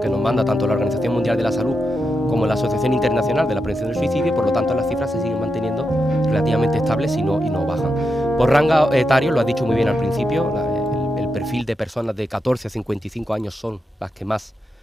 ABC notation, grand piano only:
X:1
M:4/4
L:1/16
Q:1/4=62
K:Ab
V:1 name="Grand piano"
C,, C, E e E C, E e C,, C, E e E C, E e | F,, F, D f D F, D f E,, E, E g E E, E g | D,, D, F f F D, F f C,, C, E a E C, E a |]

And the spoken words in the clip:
que nos manda tanto la Organización Mundial de la Salud como la Asociación Internacional de la Prevención del Suicidio por lo tanto las cifras se siguen manteniendo relativamente estables y no, y no bajan. Por rango etario, lo has dicho muy bien al principio, el, perfil de personas de 14 a 55 años son las que más